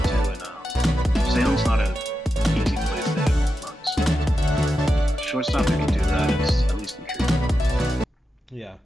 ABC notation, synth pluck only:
X:1
M:4/4
L:1/16
Q:1/4=149
K:D
V:1 name="Synth pluck"
z6 f f z3 e2 z3 | c c z c2 z2 c c z2 f f z3 | z6 f f z3 e2 z3 | d d z d3 B2 z6 B2 |
z6 f f z3 e2 z3 |]